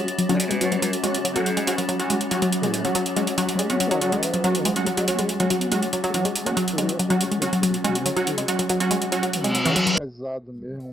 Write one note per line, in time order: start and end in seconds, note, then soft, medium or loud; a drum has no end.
0.00 9.98 F#3 medium
0.00 9.98 C#4 medium
0.08 closed hi-hat medium
0.18 0.22 F#3 medium
0.18 closed hi-hat medium
0.29 0.47 F#3 medium
0.29 0.35 F#3 loud
0.29 0.47 C#4 medium
0.29 0.47 F#4 loud
0.29 closed hi-hat medium
0.40 closed hi-hat medium
0.51 0.54 G#3 medium
0.51 closed hi-hat medium
0.61 0.72 F#3 medium
0.61 0.72 C#4 medium
0.61 0.72 F#4 loud
0.61 closed hi-hat medium
0.72 0.76 F#3 medium
0.72 closed hi-hat medium
0.82 0.88 F#3 loud
0.82 closed hi-hat medium
0.93 closed hi-hat medium
1.03 1.15 F#3 medium
1.03 1.08 G#3 medium
1.03 1.15 C#4 medium
1.03 1.15 F#4 medium
1.03 closed hi-hat medium
1.15 closed hi-hat medium
1.25 1.29 F#3 medium
1.25 closed hi-hat medium
1.36 1.41 F#3 loud
1.36 1.46 F#3 medium
1.36 1.46 C#4 medium
1.36 1.46 F#4 loud
1.36 closed hi-hat soft
1.46 closed hi-hat medium
1.57 1.61 G#3 medium
1.57 closed hi-hat medium
1.67 1.79 F#3 medium
1.67 1.78 C#4 medium
1.67 1.78 F#4 medium
1.67 closed hi-hat medium
1.78 1.82 F#3 medium
1.78 closed hi-hat medium
1.89 1.95 F#3 loud
1.89 closed hi-hat medium
1.99 2.17 F#3 medium
1.99 2.17 C#4 medium
1.99 2.17 F#4 loud
1.99 closed hi-hat soft
2.10 2.14 G#3 medium
2.10 closed hi-hat medium
2.21 closed hi-hat soft
2.31 2.42 F#3 medium
2.31 2.35 F#3 medium
2.31 2.42 C#4 medium
2.31 2.42 F#4 loud
2.31 closed hi-hat medium
2.42 2.48 F#3 loud
2.42 closed hi-hat soft
2.52 closed hi-hat medium
2.63 2.67 G#3 medium
2.63 closed hi-hat soft
2.74 closed hi-hat medium
2.85 2.95 F#3 medium
2.85 2.89 F#3 medium
2.85 2.95 C#4 medium
2.85 2.95 F#4 medium
2.85 closed hi-hat soft
2.95 3.01 F#3 loud
2.95 closed hi-hat medium
3.06 closed hi-hat soft
3.16 3.27 F#3 medium
3.16 3.20 G#3 medium
3.16 3.28 C#4 medium
3.16 3.27 F#4 medium
3.16 closed hi-hat medium
3.27 closed hi-hat medium
3.38 3.49 F#3 medium
3.38 3.44 F#3 loud
3.38 3.49 C#4 medium
3.38 3.49 F#4 medium
3.38 closed hi-hat medium
3.49 closed hi-hat medium
3.59 3.63 G#3 medium
3.59 closed hi-hat medium
3.70 3.87 F#3 medium
3.70 3.87 C#4 medium
3.70 3.87 F#4 loud
3.70 closed hi-hat soft
3.80 3.84 F#3 medium
3.80 closed hi-hat medium
3.91 3.97 F#3 loud
3.91 closed hi-hat medium
4.01 4.13 F#3 medium
4.01 4.13 C#4 medium
4.01 4.13 F#4 loud
4.01 closed hi-hat medium
4.12 4.16 G#3 medium
4.12 closed hi-hat soft
4.23 closed hi-hat medium
4.34 4.37 F#3 medium
4.34 closed hi-hat soft
4.44 4.55 F#3 medium
4.44 4.50 F#3 loud
4.44 4.55 C#4 medium
4.44 4.55 F#4 medium
4.44 closed hi-hat medium
4.55 closed hi-hat soft
4.65 4.69 G#3 medium
4.65 closed hi-hat medium
4.76 4.87 F#3 medium
4.76 4.87 C#4 medium
4.76 4.87 F#4 loud
4.76 closed hi-hat soft
4.86 4.91 F#3 medium
4.86 closed hi-hat medium
4.97 5.03 F#3 loud
4.97 closed hi-hat soft
5.08 5.19 F#3 medium
5.08 5.19 C#4 medium
5.08 5.19 F#4 medium
5.08 closed hi-hat medium
5.19 5.22 G#3 medium
5.19 closed hi-hat soft
5.29 closed hi-hat medium
5.40 5.57 F#3 medium
5.40 5.44 F#3 medium
5.40 5.57 C#4 medium
5.40 5.57 F#4 loud
5.40 closed hi-hat soft
5.50 5.56 F#3 loud
5.50 closed hi-hat medium
5.61 closed hi-hat soft
5.72 5.83 F#3 loud
5.72 5.76 G#3 medium
5.72 5.83 C#4 medium
5.72 5.83 F#4 loud
5.72 closed hi-hat medium
5.83 closed hi-hat soft
5.93 5.97 F#3 medium
5.93 closed hi-hat medium
6.04 6.10 F#3 loud
6.04 closed hi-hat soft
6.14 6.25 F#3 medium
6.14 6.25 C#4 medium
6.14 6.25 F#4 medium
6.14 closed hi-hat medium
6.25 6.29 G#3 medium
6.25 closed hi-hat soft
6.36 closed hi-hat medium
6.46 6.57 F#3 medium
6.46 6.50 F#3 medium
6.46 6.57 C#4 medium
6.46 6.57 F#4 loud
6.46 closed hi-hat soft
6.57 6.63 F#3 loud
6.57 closed hi-hat medium
6.68 closed hi-hat medium
6.78 6.89 F#3 medium
6.78 6.82 G#3 medium
6.78 6.89 C#4 medium
6.78 6.89 F#4 medium
6.78 closed hi-hat medium
6.89 closed hi-hat medium
6.99 7.03 F#3 medium
6.99 closed hi-hat medium
7.10 7.16 F#3 loud
7.10 7.28 F#3 medium
7.10 7.28 C#4 medium
7.10 7.28 F#4 loud
7.10 closed hi-hat medium
7.21 closed hi-hat medium
7.31 7.35 G#3 medium
7.31 closed hi-hat soft
7.42 7.53 F#3 medium
7.42 7.53 C#4 medium
7.42 7.53 F#4 loud
7.42 closed hi-hat medium
7.53 7.57 F#3 medium
7.53 closed hi-hat soft
7.63 7.69 F#3 medium
7.63 closed hi-hat medium
7.74 closed hi-hat soft
7.84 7.96 F#3 medium
7.84 7.88 G#3 medium
7.84 7.96 C#4 medium
7.84 7.96 F#4 medium
7.84 closed hi-hat medium
7.95 closed hi-hat medium
8.06 8.10 F#3 medium
8.06 closed hi-hat medium
8.16 8.27 F#3 medium
8.16 8.22 F#3 loud
8.16 8.27 C#4 medium
8.16 8.27 F#4 loud
8.16 closed hi-hat soft
8.27 closed hi-hat medium
8.38 8.42 G#3 medium
8.38 closed hi-hat medium
8.48 8.59 F#3 medium
8.48 8.59 C#4 medium
8.48 8.59 F#4 medium
8.48 closed hi-hat medium
8.59 8.63 F#3 medium
8.59 closed hi-hat medium
8.69 8.76 F#3 loud
8.69 closed hi-hat medium
8.80 8.98 F#3 medium
8.80 8.98 C#4 medium
8.80 8.98 F#4 loud
8.80 closed hi-hat medium
8.91 8.95 G#3 medium
8.91 closed hi-hat medium
9.02 closed hi-hat medium
9.12 9.16 F#3 medium
9.12 9.23 F#3 medium
9.12 9.23 C#4 medium
9.12 9.23 F#4 loud
9.12 closed hi-hat medium
9.23 9.29 F#3 loud
9.23 closed hi-hat medium
9.33 closed hi-hat medium
9.33 reverse cymbal medium
9.44 9.48 G#3 medium
9.44 closed hi-hat medium
9.55 closed hi-hat medium
9.65 9.69 E3 loud
9.65 9.76 F#3 medium
9.65 9.76 C#4 medium
9.65 9.76 F#4 medium
9.65 closed hi-hat soft
9.76 9.80 F#3 medium
9.76 closed hi-hat medium
9.87 9.90 F#3 medium
9.87 closed hi-hat soft